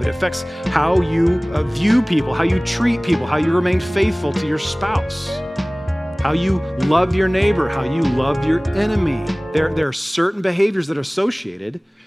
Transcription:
<<
  \new Staff \with { instrumentName = "Electric slide guitar" } { \time 4/4 \key des \major \tempo 4 = 98 c''4 a'4 f'4 a'4 | bes'4 aes'8 f'4. bes'4 | des''8 ees''4. des''4 ges'4 | bes'4 aes'4 f'4 a'4 | }
  \new Staff \with { instrumentName = "Synth keys" } { \time 4/4 \key des \major r1 | r1 | r1 | <des' f' des'' aes''>2.~ <des' f' des'' aes''>8 <ees' f' a' c''>8 | }
  \new Staff \with { instrumentName = "Clean electric guitar" } { \clef bass \time 4/4 \key des \major <f, c'>8 a8 ees8 c'8 a8 ees8 a8 ees8 | <bes, des'>8 aes8 f8 des'8 aes8 f8 aes8 f8 | <ges, des'>8 bes8 f8 des'8 bes4 bes4 | <des des'>8 aes8 f8 des'8 aes8 f4 f,8 | }
  \new Staff \with { instrumentName = "Fingered electric bass" } { \clef bass \time 4/4 \key des \major f,,4 c,8 a,,8 c,8 a,,4 a,,8 | bes,,4 f,8 ges,8 f,8 f,4 f,,8 | ges,,4 des,8 ees,8 des,8 des,8. bes,,16 c,8 | des,4 aes,,8 bes,,8 aes,,8 aes,,4 f,,8 | }
  \new DrumStaff \with { instrumentName = "Drums" } \drummode { \time 4/4 <hh bd>8 hh8 <hh sn>8 <hh bd>8 <hh bd>16 <hh sn>16 <hh bd>8 <hh sn>8 hh8 | <hh bd>8 hh8 <hh sn>8 hh8 <hh bd>16 <hh sn>16 <hh bd>8 <hh sn>8 hh8 | <hh bd>8 hh8 <hh sn>8 <hh bd>8 <hh bd>8 <hh bd>8 <hh sn>8 <hh bd>8 | <hh bd>8 hh8 <hh sn>8 hh8 <hh bd>16 <hh sn>16 <hh bd>8 <hh sn>8 hh8 | }
>>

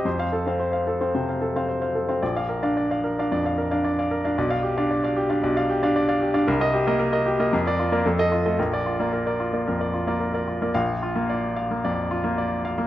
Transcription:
<<
  \new Staff \with { instrumentName = "Grand piano" } { \time 4/4 \key f \mixolydian \tempo 4 = 112 << { r16 f''16 r2. r8 | r16 f''16 r2. r8 | r16 f''16 r2. r8 | r16 ees''16 r4. r16 d''16 r8. ees''16 r8 |
r16 d''16 r2. r8 | f''8. r2. r16 | } \\ { c''16 c''16 a'16 <c'' f''>16 c''16 <c'' f''>16 a'16 <c'' f''>16 c''16 <c'' f''>16 a'16 <c'' f''>16 c''16 <c'' f''>16 a'16 <c'' f''>16 | d''16 d''16 bes'16 <d'' f''>16 d''16 <d'' f''>16 bes'16 <d'' f''>16 d''16 <d'' f''>16 bes'16 <d'' f''>16 d''16 <d'' f''>16 bes'16 <d'' f''>16 | d''16 d''16 g'16 <d'' f''>16 d''16 <d'' f''>16 g'16 <d'' f''>16 d''16 <d'' f''>16 g'16 <d'' f''>16 d''16 <d'' f''>16 g'16 <d'' f''>16 | bes'16 bes'16 g'16 <bes' ees''>16 bes'16 <bes' ees''>16 g'16 <bes' ees''>16 bes'16 bes'16 f'16 <bes' d''>16 a'16 a'16 f'16 <a' ees''>16 |
bes'16 bes'16 f'16 <bes' d''>16 bes'16 <bes' d''>16 f'16 <bes' d''>16 bes'16 <bes' d''>16 f'16 <bes' d''>16 bes'16 <bes' d''>16 f'16 <bes' d''>16 | r8 f'8 d''8 f''8 d''8 f'8 d''8 f''8 | } >> }
  \new Staff \with { instrumentName = "Grand piano" } { \time 4/4 \key f \mixolydian f,8. c'8 r8 c'16 c8 r16 c'8 r8 c'16 | bes,,8. d'8 r8 d'16 f,8 r16 d'8 r8 d'16 | b,,8. d'8 r8 d'16 b,,8. d'8 r8 d'16 | c,8. bes8 r8 bes16 f,8. bes16 f,8. a16 |
bes,,8. bes8 r8 bes16 f,8 r16 bes8 r8 bes16 | bes,,8. bes8 r8 bes16 f,8 r16 bes8 r8 bes16 | }
>>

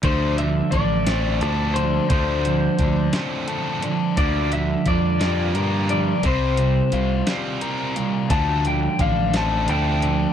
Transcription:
<<
  \new Staff \with { instrumentName = "Clean electric guitar" } { \time 6/8 \key d \minor \tempo 4. = 58 c''8 e''8 d''4. c''8 | c''2~ c''8 r8 | d''8 e''8 d''4. d''8 | c''2~ c''8 r8 |
a''8 g''8 f''8 a''8 g''4 | }
  \new Staff \with { instrumentName = "Overdriven electric guitar" } { \time 6/8 \key d \minor d4 d'8 c'8 a'8 d'8 | d4 d'8 c'8 a'8 d'8 | d4 d'8 g8 bes'8 d'8 | c4 f'8 g8 bes'8 f'8 |
d4 d'8 c'8 a'8 d'8 | }
  \new Staff \with { instrumentName = "Distorted electric guitar" } { \clef bass \time 6/8 \key d \minor <d f a>8 <d f>8 <d f>8 <d f a>4 <d f>8 | <d f a>8 <d f>8 <d f>8 <d f a>4 <d f>8 | <d f bes>8 <d f>8 <d f>8 <d f bes>4 <d f>8 | <c g c'>8 <c g>8 <c g>8 <c g c'>4 <c g>8 |
<d f a>8 <d f>8 <d f>8 <d f a>4 <d f>8 | }
  \new Staff \with { instrumentName = "Fingered electric bass" } { \clef bass \time 6/8 \key d \minor d,4 a,,4 d,4 | d,4 d,8 r4. | d,4 f,4 g,4 | c,4 c,8 r4. |
d,4 a,,4 d,4 | }
  \new DrumStaff \with { instrumentName = "Drums" } \drummode { \time 6/8 <hh bd>8 hh8 <hh bd>8 <hh sn>8 hh8 hh8 | <hh bd>8 hh8 <hh bd>8 <hh sn>8 hh8 hh8 | <hh bd>8 hh8 <hh bd>8 <hh sn>8 hh8 hh8 | <hh bd>8 hh8 hh8 <hh sn>8 hh8 hh8 |
<hh bd>8 hh8 <hh bd>8 <hh sn>8 hh8 hh8 | }
>>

